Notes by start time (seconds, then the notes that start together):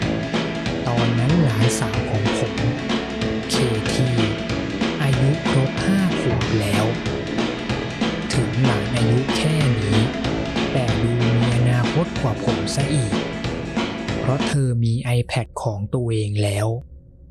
0.01 A1 A2 E3 G3 C#4 E4, kick, ride
0.21 A1 G3 C#4 E4, ride
0.32 C#2 A2 E3 G3 C#4 E4, snare, ride
0.53 C#2 G3 C#4 E4, ride
0.64 E2 E3 G3 C#4 E4, kick, ride
0.85 E2 G3 C#4 E4, ride
0.96 F#2 A2 E3 G3 C#4 E4, snare, ride
1.17 F#2 G3 C#4 E4, ride
1.29 D2 D3 A3 C4 F#4, kick, ride
1.49 D2 A3 C4 F#4, ride
1.60 A2 D3 A3 C4 F#4, snare, ride
1.81 A2 A3 C4 F#4, ride
1.93 B2 D3 A3 C4 F#4, kick, ride
2.13 C3 A3 C4 F#4, ride
2.24 A2 D3 A3 C4 F#4, snare, ride
2.44 A2 A3 C4 F#4, ride
2.56 D2 D3 A3 C4 F#4, kick, ride
2.77 D2 A3 C4 F#4, ride
2.89 F#2 D3 A3 C4 F#4, snare, ride
3.09 F#2 A3 C4 F#4, ride
3.21 A2 D3 A3 C4 F#4, kick, ride
3.41 A2 A3 C4 F#4, ride
3.53 B2 D3 A3 C4 F#4, snare, ride
3.73 B2 A3 C4 F#4, ride
3.84 A1 A2 E3 G3 C#4 E4, kick, ride
4.05 A1 G3 C#4 E4, ride
4.17 E2 A2 E3 G3 C#4 E4, snare, ride
4.37 E2 G3 C#4 E4, ride
4.48 F#2 E3 G3 C#4 E4, kick, ride
4.69 G2 G3 C#4 E4, ride
4.81 E2 A2 E3 G3 C#4 E4, snare, ride
5.00 G3 C#4 E4, ride
5.12 A1 A2 E3 G3 C#4 E4, kick, ride
5.33 A1 G3 C#4 E4, ride
5.43 C#2 A2 E3 G3 C#4 E4, snare, ride
5.65 C#2 G3 C#4 E4, ride
5.77 E2 E3 G3 C#4 E4, kick, ride
5.97 E2 G3 C#4 E4, ride
6.08 D#2 A2 E3 G3 C#4 E4, snare
6.29 D#2 G3 C#4 E4, floor tom
6.41 E1 E2 B2 E3 G#3 D4 E4, kick, crash, ride
6.61 E1 E3 G#3 D4 E4, ride
6.73 B1 E2 B2 E3 G#3 D4 E4, snare, ride
6.93 B1 E3 G#3 D4 E4, ride
7.06 C#2 E3 G#3 D4 E4, kick, ride
7.26 D2 E3 G#3 D4 E4, ride
7.37 B1 E2 B2 E3 G#3 D4 E4, snare, ride
7.57 B1 E3 G#3 D4 E4, ride
7.69 E1 E2 B2 E3 G#3 D4 E4, kick, ride
7.89 E1 E3 G#3 D4 E4, ride
8.01 G#1 E2 B2 E3 G#3 D4 E4, snare, ride
8.21 G#1 E3 G#3 D4 E4, ride
8.32 B1 E3 G#3 D4 E4, kick, ride
8.52 B1 E3 G#3 D4 E4, ride
8.64 C#2 E2 B2 E3 G#3 D4 E4, snare, ride
8.85 C#2 E3 G#3 D4 E4, ride
8.96 D2 D3 A3 C4 F#4, kick, ride
9.16 D2 A3 C4 F#4, ride
9.28 A2 D3 A3 C4 F#4, snare, ride
9.49 A2 A3 C4 F#4, ride
9.60 B2 D3 A3 C4 F#4, kick, ride
9.81 C3 A3 C4 F#4, ride
9.92 G1 D3 A3 C4 F#4, snare, ride
10.12 G1 A3 C4 F#4, ride
10.24 A1 A2 E3 G3 C#4 E4, kick, ride
10.44 A1 G3 C#4 E4, ride
10.56 C#2 A2 E3 G3 C#4 E4, snare, ride
10.76 C#2 G3 C#4 E4, ride
10.87 E2 E3 G3 C#4 E4, kick, snare
11.08 E2 G3 C#4 E4
11.19 F#2 A2 E3 G3 C#4 E4, snare
11.39 F#2 G3 C#4 E4, snare
11.51 A1 A2 E3 G3 C#4 E4, kick, closed hi-hat
11.71 G3 C#4 E4, closed hi-hat
11.83 E2 A2 E3 G3 C#4 E4, snare, closed hi-hat
12.03 E2 G3 C#4 E4, closed hi-hat
12.14 F#2 E3 G3 C#4 E4, kick, closed hi-hat
12.35 G2 G3 C#4 E4, closed hi-hat
12.47 E2 A2 E3 G3 C#4 E4, snare, closed hi-hat
12.67 E2 G3 C#4 E4, closed hi-hat
12.79 A1 A2 E3 G3 C#4 E4, kick, closed hi-hat
12.99 A1 G3 C#4 E4, closed hi-hat
13.10 C#2 A2 E3 G3 C#4 E4, snare, closed hi-hat
13.31 C#2 G3 C#4 E4, closed hi-hat
13.43 E2 E3 G3 C#4 E4, kick, closed hi-hat
13.63 E2 G3 C#4 E4, closed hi-hat
13.74 F#2 A2 E3 G3 C#4 E4, snare, closed hi-hat
13.95 F#2 G3 C#4 E4, closed hi-hat
14.07 A1 A2 E3 G3 C#4 E4, kick, closed hi-hat
14.28 A1 G3 C#4 E4, closed hi-hat
14.39 E2 A2 E3 G3 C#4 E4, snare, closed hi-hat